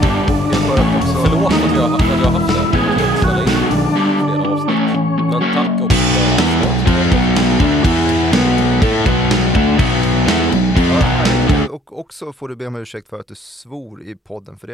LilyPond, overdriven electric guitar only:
\new Staff \with { instrumentName = "Overdriven electric guitar" } { \clef bass \time 4/4 \key a \lydian \tempo 4 = 123 <g, d g>8 <g, d>8 <g, d>8 <a, e a>8 <a, e>8 <a, e>8 <a, e a>8 <a, e>8 | <e gis b>8 <e gis>8 <e gis>8 <e gis b>8 <b, dis fis>8 <b, dis>8 <b, dis fis>8 <b, dis>8 | <g, d g>8 <g, d>8 <g, d>8 <a, e a>8 <a, e>8 <a, e>8 <fis ais cis'>8 <fis ais>8 | \key e \lydian <b, fis b>4 <e b e'>8 <b, fis>8 <eis c' eis'>8 <b, fis b>4 <d a d'>8 |
<e b e'>4 <b, fis b>4 <a e' a'>8 <b, fis b>4 <d a d'>8 | <b, fis b>4 <e b e'>8 <b, fis>8 <eis c' eis'>8 <b, fis b>4 <d a d'>8 | }